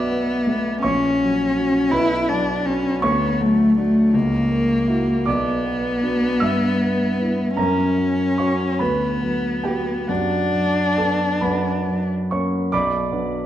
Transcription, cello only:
Already playing: B3
0.84 C#4
1.91 E4
2.29 D4
2.66 C#4
3.03 B3
3.41 A3
3.78 A3
4.15 A#3
5.28 B3
7.57 C#4
8.80 B3
10.09 D4

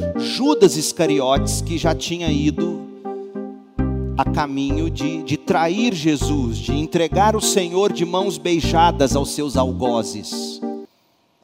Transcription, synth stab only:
0.15 A#3 D4 G4
0.62 A#3 D4 G4
1.06 A#3 D4 G4
1.36 G#3 C4 G4
1.83 G#3 C4 G4
2.27 G#3 C4 G4
2.57 G#3 C4 G4
3.04 G#3 C4 G4
3.35 G#3 C4 G4
3.78 C4 D#4 G4
4.26 C4 D#4 G4
4.69 C4 D#4 G4
5.00 C4 D#4 G4
5.47 C4 D#4 G4
5.77 C4 D#4 G4
6.21 A#3 F4 G4
6.68 A#3 F4 G4
7.12 A#3 F4 G4
7.42 A#3 F4 G4
7.89 A#3 F4 G4
8.20 A#3 F4 G4
8.63 A#3 D4 G4
9.10 A#3 D4 G4
9.54 A#3 D4 G4
9.84 A#3 D4 G4
10.32 A#3 D4 G4
10.62 A#3 D4 G4

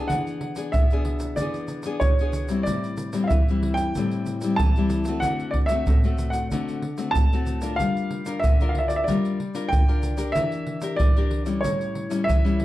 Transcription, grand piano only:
Already playing: A5
0.08 F#5
0.72 E5
1.36 D5
2.00 C#5
2.63 D5
3.24 E5 F5
3.74 G5
4.56 A5
5.20 F#5
5.51 D5
5.66 E5
6.30 F#5
7.11 A5
7.76 F5
8.40 E5
8.69 F5
8.79 E5
8.88 D5
8.96 E5
9.04 D5
9.69 G5
10.32 E5
10.96 D5
11.61 C#5
12.24 E5

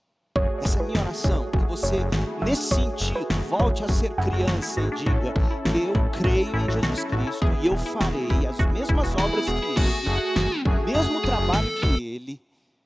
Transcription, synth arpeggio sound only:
0.36 G#4
0.80 E4
0.95 F#4
1.24 E4
1.53 F#4
1.83 E4
1.98 F#4
2.12 F#4
2.27 E4
2.42 F#4
2.56 D4
2.71 G#4
3.15 E4
3.30 F#4
3.59 E4
3.89 F#4
4.18 E4
4.33 F#4
4.48 F#4
4.62 E4
4.77 F#4
4.92 D4
5.06 F#4
5.51 E4
5.65 F#4
5.95 E4
6.24 F#4
6.54 E4
6.68 F#4
6.83 F#4
6.98 E4
7.12 F#4
7.27 E4
7.42 G#4
7.86 E4
8.01 F#4
8.30 E4
8.59 F#4
8.89 E4
9.04 F#4
9.18 F#4
9.33 E4
9.48 F#4
9.62 E4

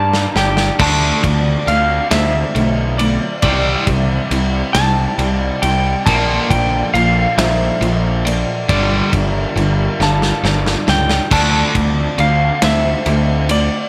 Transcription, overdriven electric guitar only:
0.79 D3 A3 D4
1.23 D3 A3
1.67 D3 A3
2.11 D3 A3
2.55 D3 A3
2.99 D3 A3
3.42 C3 G3 C4
3.87 C3 G3
4.32 C3 G3
4.75 C3 G3
5.19 C3 G3
5.62 C3 G3
6.07 A#2 F3 A#3
6.50 A#2 F3
6.94 A#2 F3
7.38 A#2 F3
7.81 A#2 F3
8.25 A#2 F3
8.69 G2 D3 G3
9.12 G2 D3
9.56 G2 D3
10.00 G2 D3
10.44 G2 D3
10.87 G2 D3
11.31 D3 A3 D4
11.75 D3 A3
12.18 D3 A3
12.62 D3 A3
13.06 D3 A3
13.49 D3 A3

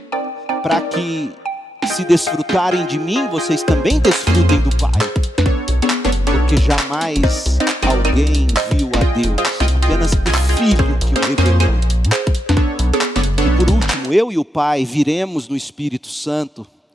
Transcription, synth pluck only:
0.12 G5
0.49 G5
1.45 G5
1.82 G5
2.27 F5
3.68 G#4 C5
4.05 G#4 C5
5.01 G#4 C5
5.38 D4 B4
5.82 B3 G#4
7.23 C5 D#5
7.60 C5 D#5
8.57 C5 D#5
8.94 F4 D5
9.38 G#4 C5
10.79 G#4 C5
11.16 G#4 C5
12.12 G#4 C5
12.49 D4 B4
12.93 B3 G#4

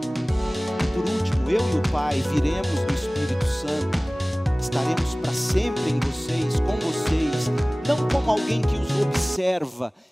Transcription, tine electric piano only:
0.29 F#3 A3 C#4 F#4
0.68 F#3 A3 C#4 F#4
1.59 F#3 A3 C#4 F#4
2.37 F#3 A3 C#4 F#4
2.76 F#3 A3 C#4 A4
3.81 F#3 A3 C#4 E4
3.94 F#3 A3 C#4 F#4
4.46 B3 D#4 F#4 B4
4.85 B3 D#4 F#4 B4
5.76 B3 D#4 F#4 B4
6.55 B3 D#4 F#4 B4
6.94 B3 D#4 F#4 D#5
7.98 B3 D#4 F#4 A4
8.11 B3 D#4 F#4 B4
8.63 B3 C#4 E4 G#4
9.02 B3 C#4 E4 G#4

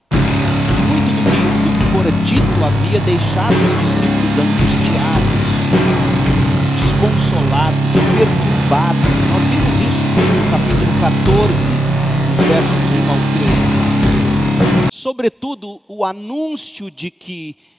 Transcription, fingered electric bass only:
0.13 C#1
1.25 G#1
2.36 G#1
2.92 A1
3.47 C#2
4.59 C#1
5.15 G#1
5.71 B1
6.82 G#1
7.92 E1
9.04 C#1
10.15 G#1
11.26 G#1
11.82 A1
12.37 C#2
13.48 C#1
14.03 G#1
14.58 B1

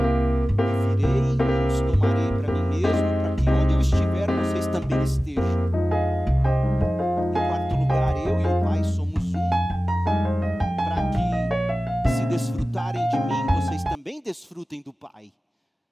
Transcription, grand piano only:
0.03 A#3 C4 E4 G4
0.58 A#3 C4 E4 G4
1.03 A#3 C4 E4 G4
1.39 A#3 C4 E4 G4
1.48 A#3 C4 E4 G4
2.03 A#3 C4 E4 G4
2.48 A#3 C4 E4 G4
2.84 G#3 C4 D#4 G4
2.93 G#3 C4 D#4 G4
3.47 G#3 C4 D#4 G4
3.92 G#3 C4 D#4 G4
4.28 G#3 C4 D#4 G4
4.37 G#3 C4 D#4 G4
4.91 G#3 C4 D#4 G4
5.37 A#3 C4 E4 G4
5.73 F3 G#3 D#4
5.91 G#4 D#5 F5 G#5
6.44 G4 C5 D#5 G5
6.63 G3 G#3 D#4
6.81 D#4 G#4 C5 D#5
6.99 F4 G#4 C5 F5
7.17 F3 G#3 D#4
7.35 G#4 D#5 F5 G#5
7.90 G4 C5 D#5 G5
8.26 D#4 G#4 C5 D#5
8.44 F4 G#4 C5 F5
8.61 G3 G#3 D#4
9.34 F5
9.52 G#5
9.71 G5
9.88 A#5
10.06 G3 G#3 D#4 G#5
10.25 C5
10.42 D#5
10.60 G5
10.78 G#5
10.97 G3 G#3 D#4 G5
11.15 F5
11.32 D#5
11.51 C#5
11.69 E5
11.87 F5
12.05 C#3 G#3 C4 E5
12.78 G5
12.96 F5
13.13 C#3 G#3 C4 G5
13.31 A#5
13.48 G#5
13.68 G5
13.86 G#5

